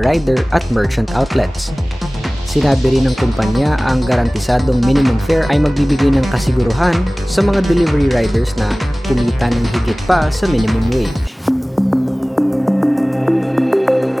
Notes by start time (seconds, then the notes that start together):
Already playing: riser
0.03 F2, finger snap, closed hi-hat
0.14 F1 E2, closed hi-hat, open hi-hat, mid tom
0.27 E3, closed hi-hat
0.37 F2, kick, snare, clap, closed hi-hat
0.50 C2 F2, closed hi-hat
0.61 F1 F2, finger snap, open hi-hat
0.74 F1, closed hi-hat
0.84 C3, kick, closed hi-hat
0.97 F2, closed hi-hat
1.08 F1 F3, snare, closed hi-hat, open hi-hat
1.14 snare, closed hi-hat
1.21 F3, snare, closed hi-hat
1.26 snare, closed hi-hat
1.31 B2, kick, snare, clap, closed hi-hat
1.44 F2, closed hi-hat
1.55 F1 E2, closed hi-hat, open hi-hat
1.67 E3, closed hi-hat, mid tom
1.78 F2, kick, closed hi-hat
1.91 F2, finger snap, snare, closed hi-hat
2.01 F1 F3, snare, closed hi-hat, open hi-hat, mid tom
2.14 A2, snare, closed hi-hat, mid tom
2.25 G2, kick, snare, clap, closed hi-hat
2.38 F1 F2, closed hi-hat
2.48 F1 F2, closed hi-hat, open hi-hat
2.61 F1 F2, snare, closed hi-hat, mid tom
2.72 G2 G3 F#4 A4 B4, kick, closed hi-hat, crash, tambourine, downlifter
2.85 G2, cross-stick, closed hi-hat, tambourine
2.95 G1 G2, closed hi-hat, open hi-hat
3.08 closed hi-hat, tambourine
3.19 D3, kick, cross-stick, snare, clap, closed hi-hat, tambourine
3.31 G2, snare, closed hi-hat, tambourine
3.42 G1 G3, finger snap, closed hi-hat, open hi-hat
3.55 G3, cross-stick, closed hi-hat, mid tom, tambourine
3.65 C3, kick, closed hi-hat, tambourine
3.78 G2, finger snap, snare, closed hi-hat, tambourine
3.89 G1 F#2, cross-stick, closed hi-hat, open hi-hat, mid tom
4.02 F#3, closed hi-hat, tambourine
4.12 G2 D5, kick, snare, clap, closed hi-hat, tambourine
4.25 D2 G2 D5, cross-stick, closed hi-hat, tambourine
4.36 G1 G2, finger snap, open hi-hat
4.49 G1, closed hi-hat, tambourine
4.59 D3, kick, cross-stick, closed hi-hat, tambourine
4.72 G2, closed hi-hat, tambourine
4.83 G1 G3, closed hi-hat, open hi-hat
4.95 G3, cross-stick, snare, tambourine
5.06 C3, kick, snare, clap, closed hi-hat, tambourine
5.19 G2, closed hi-hat, tambourine
5.29 G1 F#2 B4, finger snap, cross-stick, closed hi-hat, open hi-hat
5.42 F#3, closed hi-hat, mid tom, tambourine
5.53 G2, kick, closed hi-hat, tambourine
5.66 G2, finger snap, cross-stick, snare, closed hi-hat, tambourine
5.76 G1 G2, snare, closed hi-hat, open hi-hat, mid tom
5.89 snare, closed hi-hat, tambourine
6.00 D3, kick, cross-stick, snare, clap, closed hi-hat, tambourine
6.13 D2 G2, snare, closed hi-hat, tambourine
6.23 G1 G3, finger snap, closed hi-hat, open hi-hat
6.36 G1 G3, cross-stick, snare, mid tom, tambourine
6.47 C3, kick, closed hi-hat, tambourine
6.60 G2, closed hi-hat, tambourine
6.70 G1 F#2, cross-stick, closed hi-hat, open hi-hat
6.83 F#3, closed hi-hat, tambourine
6.94 G2, kick, snare, clap, closed hi-hat, tambourine
7.06 G2, cross-stick, snare, closed hi-hat, tambourine
7.17 G1 G2, finger snap, closed hi-hat, open hi-hat
7.30 closed hi-hat, mid tom, tambourine
7.41 D3, kick, cross-stick, closed hi-hat, tambourine
7.53 G2, finger snap, snare, closed hi-hat, tambourine
7.64 G1 G3, closed hi-hat, open hi-hat, mid tom
7.77 G3, cross-stick, closed hi-hat, tambourine
7.87 C3, kick, snare, clap, closed hi-hat, tambourine
8.00 D2 G2, closed hi-hat, tambourine
8.11 G1 F#2, finger snap, cross-stick, snare, closed hi-hat, open hi-hat
8.17 snare, closed hi-hat
8.24 G1 F#3, snare, closed hi-hat, tambourine
8.29 snare, closed hi-hat
8.34 G2, kick, closed hi-hat, tambourine
8.47 G2, cross-stick, closed hi-hat, tambourine
8.58 G1 G2, snare, closed hi-hat, open hi-hat
8.71 snare, closed hi-hat, tambourine
8.81 D3, kick, cross-stick, clap, closed hi-hat, open hi-hat, tambourine
8.94 G2, snare, closed hi-hat, tambourine
9.05 G1 G3, finger snap, closed hi-hat, open hi-hat
9.17 G3, cross-stick, open hi-hat, mid tom, tambourine
9.28 C3, kick, closed hi-hat, tambourine
9.41 G2, finger snap, snare, closed hi-hat, tambourine
9.51 G1 F#2, cross-stick, snare, closed hi-hat, open hi-hat, mid tom
9.64 F#3, snare, closed hi-hat, tambourine
9.75 G2, kick, snare, clap, closed hi-hat, tambourine
9.88 G1 G2, cross-stick, snare, closed hi-hat, tambourine
9.98 D1 G2, finger snap, closed hi-hat, open hi-hat
10.11 F1, snare, closed hi-hat, mid tom, tambourine
10.22 C3 F3 E4 G4, kick, closed hi-hat, tambourine
10.35 F2, cross-stick, closed hi-hat, tambourine
10.45 F1 F3, closed hi-hat, open hi-hat
10.58 F3, closed hi-hat, tambourine
10.69 B2, kick, cross-stick, snare, clap, closed hi-hat, tambourine
10.81 F2, snare, closed hi-hat, tambourine
10.92 F1 E2, finger snap, closed hi-hat, open hi-hat
11.05 E3, cross-stick, closed hi-hat, mid tom, tambourine
11.15 F2, kick, closed hi-hat, tambourine